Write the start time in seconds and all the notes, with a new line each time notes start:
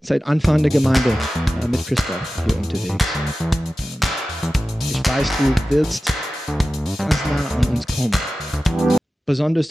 0.44 E2, kick, closed hi-hat
0.58 closed hi-hat
0.70 A2, open hi-hat
0.84 G2, closed hi-hat
0.96 kick, clap, closed hi-hat
1.09 D2, closed hi-hat
1.21 clap, open hi-hat
1.35 E2, closed hi-hat
1.47 kick, closed hi-hat
1.62 closed hi-hat
1.73 E2, open hi-hat
1.87 closed hi-hat
1.98 kick, clap, closed hi-hat
2.12 closed hi-hat
2.24 open hi-hat
2.38 E2, closed hi-hat
2.49 kick, closed hi-hat
2.63 closed hi-hat
2.75 A2, open hi-hat
2.89 G2, closed hi-hat
3.01 kick, clap, closed hi-hat
3.15 D2, closed hi-hat
3.27 open hi-hat
3.40 E2, closed hi-hat
3.52 kick, closed hi-hat
3.66 closed hi-hat
3.77 kick, open hi-hat
3.92 closed hi-hat
4.03 kick, clap, closed hi-hat
4.17 closed hi-hat
4.29 E2, open hi-hat
4.43 E2, closed hi-hat
4.54 A1, kick, closed hi-hat
4.69 closed hi-hat
4.80 D2, open hi-hat
4.94 C2, closed hi-hat
5.06 kick, clap, closed hi-hat
5.20 G1, closed hi-hat
5.31 clap, open hi-hat
5.45 A1, closed hi-hat
5.57 kick, closed hi-hat
5.71 closed hi-hat
5.83 A1, open hi-hat
5.96 closed hi-hat
6.08 kick, clap, closed hi-hat
6.23 closed hi-hat
6.34 open hi-hat
6.48 D2, closed hi-hat
6.60 kick, closed hi-hat
6.74 closed hi-hat
6.86 G2, open hi-hat
6.99 G2, closed hi-hat
7.12 kick, clap, closed hi-hat
7.25 C2, closed hi-hat
7.37 open hi-hat
7.50 D2, closed hi-hat
7.63 kick, closed hi-hat
7.76 closed hi-hat
7.88 kick, open hi-hat
8.02 closed hi-hat
8.14 kick, clap, closed hi-hat
8.27 closed hi-hat
8.40 D2, open hi-hat
8.53 D2, closed hi-hat
8.64 E2 E3 G3 B3 D4 G4, kick, closed hi-hat
8.79 closed hi-hat
8.90 A2, open hi-hat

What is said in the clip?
seit Anfang der Gemeinde äh, mit Christoph hier unterwegs. Ähm, ich weiß, du willst äh, ganz nah an uns kommen. Besonders